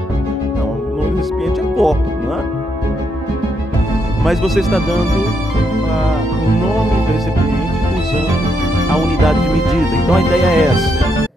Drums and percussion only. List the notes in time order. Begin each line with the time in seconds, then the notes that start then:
0.10 taiko
0.55 taiko
1.01 taiko
1.46 taiko
1.91 taiko
2.37 taiko
2.82 taiko
3.28 taiko high
3.43 taiko high
3.58 taiko low
3.73 taiko
4.18 taiko
4.49 taiko mid
4.79 taiko mid
5.09 taiko
5.55 taiko
6.00 taiko
6.31 taiko mid
6.61 taiko mid
6.91 taiko
7.36 taiko
7.82 taiko
8.12 taiko mid
8.43 taiko mid
8.73 taiko
9.19 taiko
9.64 taiko
9.95 taiko mid
10.26 taiko mid
10.55 taiko high
10.70 taiko low-mid
10.85 taiko low
11.00 taiko